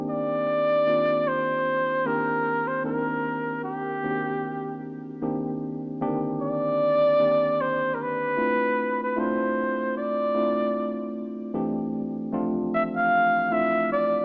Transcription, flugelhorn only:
0.10 D5
1.28 C5
2.06 A#4
2.67 C5
2.85 A#4
3.64 G4
6.42 D5
7.61 C5
7.94 A#4
8.02 B4
9.03 B4
9.19 C5
9.98 D5
12.74 E5
12.96 F5
13.53 E5
13.92 D5

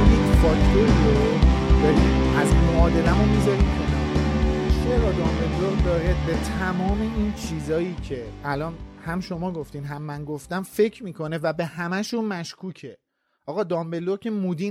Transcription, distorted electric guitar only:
Already playing: G2 D3 G3 D4
0.33 G2 D3 G3
0.87 G2 D3 G3
1.43 C3 G3 C4
1.97 C3 G3 C4
2.51 C3 G3 C4
3.05 C3 G3 C4
3.60 D3 A3 D4
4.14 D3 A3 D4
4.69 D3 A3 D4
5.24 D3 A3 D4
5.79 D3 A3 D4
6.33 D3 A3 D4
6.88 D3 A3 D4
7.43 D3 A3 D4
7.97 G2 D3 G3
8.53 G2 D3 G3
9.07 G2 D3 G3
9.62 G2 D3 G3
10.17 C3 G3 C4
10.72 C3 G3 C4
11.26 C3 G3 C4
11.82 C3 G3 C4

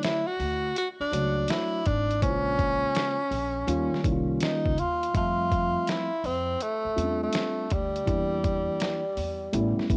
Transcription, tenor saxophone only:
0.04 E4
0.27 F#4
0.78 F#4
1.01 D4
1.50 E4
1.86 D4
2.23 C#4
4.43 D#4
4.80 F4
5.17 F4
5.90 E4
6.26 C4
6.62 A3
7.23 A3
7.73 G3

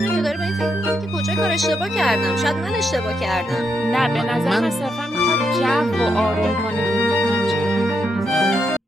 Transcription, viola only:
0.09 F4
0.60 D#4
0.85 D#4
1.36 D#4
1.63 D#4
1.89 C4
2.69 C4
3.50 D4
5.14 F3
5.27 A#3
5.40 D4
5.54 F4
5.68 D4
5.81 A#3
5.93 F3
6.07 A3
6.21 C4
6.34 D#4
6.46 C4
6.58 A3
6.72 D3
6.85 G3
6.97 A#3
7.11 D4
7.24 A#3
7.37 G3
7.50 D3
7.64 G3
7.77 A#3
7.90 D4
8.04 A#3
8.16 G3
8.29 D#3
8.41 G3
8.55 C4
8.68 D#4

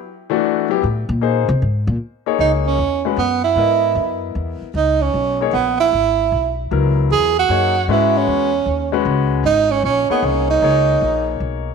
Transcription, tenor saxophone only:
2.40 D#4
2.67 C#4
3.18 B3
3.44 E4
4.76 D#4
5.02 C#4
5.53 B3
5.80 E4
7.12 G#4
7.39 F#4
7.91 E4
8.18 C#4
9.46 D#4
9.71 C#4
9.85 C#4
10.11 B3
10.25 C#4
10.50 D#4

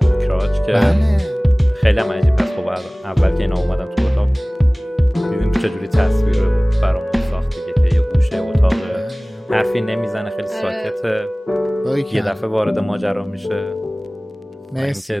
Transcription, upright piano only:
0.01 G3 F#4 A4 A#4
0.10 B4
1.97 G3 F#4 A4 D5
3.16 F3 E4 G4 A4
5.14 F3 E4 G4 A4
5.23 B4
5.94 A3 G#4 B4 C#5
8.31 A3 G#4 B4 C#5
9.48 G3 F#4 A4 B4
11.46 G3 F#4 A4 D5
12.64 G2 F#3 B3 D5
13.04 B4
13.44 A4
13.83 G4

